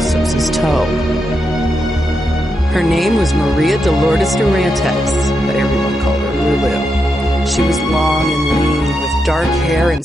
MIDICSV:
0, 0, Header, 1, 8, 480
1, 0, Start_track
1, 0, Tempo, 625000
1, 65, Time_signature, 4, 2, 24, 8
1, 7665, End_track
2, 0, Start_track
2, 0, Title_t, "Violin section"
2, 0, Program_c, 0, 48
2, 67, Note_on_c, 0, 75, 63
2, 1006, Note_off_c, 0, 75, 0
2, 1023, Note_on_c, 0, 78, 64
2, 1982, Note_on_c, 0, 80, 64
2, 1984, Note_off_c, 0, 78, 0
2, 2924, Note_off_c, 0, 80, 0
2, 2943, Note_on_c, 0, 77, 59
2, 3420, Note_on_c, 0, 75, 66
2, 3424, Note_off_c, 0, 77, 0
2, 3902, Note_off_c, 0, 75, 0
2, 3904, Note_on_c, 0, 73, 69
2, 4855, Note_on_c, 0, 77, 71
2, 4864, Note_off_c, 0, 73, 0
2, 5800, Note_off_c, 0, 77, 0
2, 5819, Note_on_c, 0, 85, 78
2, 6762, Note_off_c, 0, 85, 0
2, 6770, Note_on_c, 0, 82, 90
2, 7247, Note_off_c, 0, 82, 0
2, 7263, Note_on_c, 0, 80, 73
2, 7665, Note_off_c, 0, 80, 0
2, 7665, End_track
3, 0, Start_track
3, 0, Title_t, "Violin section"
3, 0, Program_c, 1, 48
3, 0, Note_on_c, 1, 63, 41
3, 0, Note_on_c, 1, 70, 38
3, 1954, Note_off_c, 1, 70, 0
3, 1956, Note_off_c, 1, 63, 0
3, 1972, Note_on_c, 1, 68, 46
3, 1979, Note_on_c, 1, 73, 46
3, 5787, Note_off_c, 1, 68, 0
3, 5816, Note_on_c, 1, 68, 57
3, 5821, Note_on_c, 1, 61, 59
3, 5822, Note_off_c, 1, 73, 0
3, 6043, Note_off_c, 1, 68, 0
3, 6046, Note_off_c, 1, 61, 0
3, 6064, Note_on_c, 1, 65, 40
3, 6064, Note_on_c, 1, 71, 38
3, 6125, Note_off_c, 1, 65, 0
3, 6125, Note_off_c, 1, 71, 0
3, 6294, Note_on_c, 1, 68, 45
3, 6295, Note_on_c, 1, 73, 48
3, 6355, Note_off_c, 1, 68, 0
3, 6356, Note_off_c, 1, 73, 0
3, 6536, Note_on_c, 1, 68, 53
3, 6540, Note_on_c, 1, 61, 58
3, 6763, Note_off_c, 1, 68, 0
3, 6765, Note_off_c, 1, 61, 0
3, 7255, Note_on_c, 1, 61, 57
3, 7257, Note_on_c, 1, 68, 66
3, 7483, Note_off_c, 1, 61, 0
3, 7484, Note_off_c, 1, 68, 0
3, 7496, Note_on_c, 1, 71, 47
3, 7501, Note_on_c, 1, 65, 55
3, 7558, Note_off_c, 1, 71, 0
3, 7562, Note_off_c, 1, 65, 0
3, 7665, End_track
4, 0, Start_track
4, 0, Title_t, "Viola section"
4, 0, Program_c, 2, 48
4, 0, Note_on_c, 2, 54, 42
4, 0, Note_on_c, 2, 63, 44
4, 1953, Note_off_c, 2, 54, 0
4, 1953, Note_off_c, 2, 63, 0
4, 1984, Note_on_c, 2, 65, 44
4, 1985, Note_on_c, 2, 56, 46
4, 5794, Note_off_c, 2, 56, 0
4, 5794, Note_off_c, 2, 65, 0
4, 5820, Note_on_c, 2, 59, 55
4, 5821, Note_on_c, 2, 65, 56
4, 6045, Note_off_c, 2, 59, 0
4, 6046, Note_off_c, 2, 65, 0
4, 6061, Note_on_c, 2, 59, 43
4, 6063, Note_on_c, 2, 65, 45
4, 6123, Note_off_c, 2, 59, 0
4, 6125, Note_off_c, 2, 65, 0
4, 6304, Note_on_c, 2, 59, 40
4, 6305, Note_on_c, 2, 65, 43
4, 6365, Note_off_c, 2, 59, 0
4, 6366, Note_off_c, 2, 65, 0
4, 6545, Note_on_c, 2, 65, 56
4, 6546, Note_on_c, 2, 59, 59
4, 6768, Note_off_c, 2, 59, 0
4, 6768, Note_off_c, 2, 65, 0
4, 7259, Note_on_c, 2, 59, 60
4, 7260, Note_on_c, 2, 65, 66
4, 7485, Note_off_c, 2, 59, 0
4, 7485, Note_off_c, 2, 65, 0
4, 7501, Note_on_c, 2, 65, 50
4, 7502, Note_on_c, 2, 59, 55
4, 7563, Note_off_c, 2, 59, 0
4, 7563, Note_off_c, 2, 65, 0
4, 7665, End_track
5, 0, Start_track
5, 0, Title_t, "Analog synth bass"
5, 0, Program_c, 3, 38
5, 70, Note_on_c, 3, 39, 75
5, 212, Note_off_c, 3, 39, 0
5, 310, Note_on_c, 3, 39, 52
5, 453, Note_off_c, 3, 39, 0
5, 544, Note_on_c, 3, 39, 51
5, 688, Note_off_c, 3, 39, 0
5, 785, Note_on_c, 3, 39, 66
5, 929, Note_off_c, 3, 39, 0
5, 1030, Note_on_c, 3, 39, 52
5, 1173, Note_off_c, 3, 39, 0
5, 1269, Note_on_c, 3, 39, 51
5, 1411, Note_off_c, 3, 39, 0
5, 1507, Note_on_c, 3, 39, 67
5, 1650, Note_off_c, 3, 39, 0
5, 1744, Note_on_c, 3, 39, 51
5, 1888, Note_off_c, 3, 39, 0
5, 1981, Note_on_c, 3, 37, 74
5, 2126, Note_off_c, 3, 37, 0
5, 2228, Note_on_c, 3, 37, 54
5, 2371, Note_off_c, 3, 37, 0
5, 2465, Note_on_c, 3, 37, 50
5, 2609, Note_off_c, 3, 37, 0
5, 2705, Note_on_c, 3, 37, 73
5, 2849, Note_off_c, 3, 37, 0
5, 2945, Note_on_c, 3, 37, 51
5, 3089, Note_off_c, 3, 37, 0
5, 3190, Note_on_c, 3, 37, 56
5, 3332, Note_off_c, 3, 37, 0
5, 3423, Note_on_c, 3, 37, 75
5, 3567, Note_off_c, 3, 37, 0
5, 3666, Note_on_c, 3, 37, 49
5, 3809, Note_off_c, 3, 37, 0
5, 3903, Note_on_c, 3, 37, 75
5, 4048, Note_off_c, 3, 37, 0
5, 4144, Note_on_c, 3, 37, 56
5, 4288, Note_off_c, 3, 37, 0
5, 4386, Note_on_c, 3, 37, 51
5, 4529, Note_off_c, 3, 37, 0
5, 4626, Note_on_c, 3, 37, 74
5, 4770, Note_off_c, 3, 37, 0
5, 4864, Note_on_c, 3, 37, 49
5, 5008, Note_off_c, 3, 37, 0
5, 5106, Note_on_c, 3, 37, 53
5, 5250, Note_off_c, 3, 37, 0
5, 5336, Note_on_c, 3, 37, 79
5, 5482, Note_off_c, 3, 37, 0
5, 5579, Note_on_c, 3, 37, 56
5, 5724, Note_off_c, 3, 37, 0
5, 5816, Note_on_c, 3, 37, 77
5, 5963, Note_off_c, 3, 37, 0
5, 6054, Note_on_c, 3, 37, 57
5, 6201, Note_off_c, 3, 37, 0
5, 6294, Note_on_c, 3, 37, 51
5, 6441, Note_off_c, 3, 37, 0
5, 6534, Note_on_c, 3, 37, 72
5, 6681, Note_off_c, 3, 37, 0
5, 6769, Note_on_c, 3, 37, 53
5, 6918, Note_off_c, 3, 37, 0
5, 7009, Note_on_c, 3, 37, 53
5, 7158, Note_off_c, 3, 37, 0
5, 7252, Note_on_c, 3, 37, 82
5, 7399, Note_off_c, 3, 37, 0
5, 7497, Note_on_c, 3, 37, 57
5, 7643, Note_off_c, 3, 37, 0
5, 7665, End_track
6, 0, Start_track
6, 0, Title_t, "Cello section"
6, 0, Program_c, 4, 48
6, 0, Note_on_c, 4, 39, 45
6, 1954, Note_off_c, 4, 39, 0
6, 1989, Note_on_c, 4, 37, 45
6, 5817, Note_off_c, 4, 37, 0
6, 5826, Note_on_c, 4, 37, 57
6, 5887, Note_off_c, 4, 37, 0
6, 6065, Note_on_c, 4, 37, 43
6, 6126, Note_off_c, 4, 37, 0
6, 6306, Note_on_c, 4, 37, 43
6, 6368, Note_off_c, 4, 37, 0
6, 6545, Note_on_c, 4, 37, 72
6, 6607, Note_off_c, 4, 37, 0
6, 7260, Note_on_c, 4, 37, 69
6, 7321, Note_off_c, 4, 37, 0
6, 7505, Note_on_c, 4, 37, 48
6, 7566, Note_off_c, 4, 37, 0
6, 7665, End_track
7, 0, Start_track
7, 0, Title_t, "Detuned saw bass"
7, 0, Program_c, 5, 39
7, 0, Note_on_c, 5, 27, 54
7, 1990, Note_on_c, 5, 37, 59
7, 2001, Note_off_c, 5, 27, 0
7, 5821, Note_off_c, 5, 37, 0
7, 5826, Note_on_c, 5, 37, 62
7, 7665, Note_off_c, 5, 37, 0
7, 7665, End_track
8, 0, Start_track
8, 0, Title_t, "Taiko and cinematic ensemble drums"
8, 1986, Note_on_c, 9, 41, 52
8, 2063, Note_off_c, 9, 41, 0
8, 2706, Note_on_c, 9, 41, 31
8, 2782, Note_off_c, 9, 41, 0
8, 5822, Note_on_c, 9, 41, 55
8, 5899, Note_off_c, 9, 41, 0
8, 6542, Note_on_c, 9, 41, 32
8, 6619, Note_off_c, 9, 41, 0
8, 7665, End_track
0, 0, End_of_file